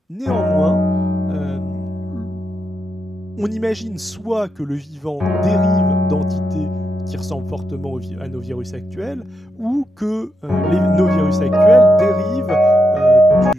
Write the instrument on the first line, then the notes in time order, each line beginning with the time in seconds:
harp
0.26 F#2 G#3
0.31 D#4 A#4
5.20 F#2
5.25 G#3
5.29 F4
5.34 A#4
10.49 F#2 G#3
10.56 C#4
10.63 D#4 F#4 A#4
11.07 C#5
11.52 G#4 A#4 D#5
11.99 C#5
12.49 C#5 D#5 F#5
12.96 D#5
13.30 C#2 F#3
13.38 B3 D#4
13.45 C#5 D#5 G#5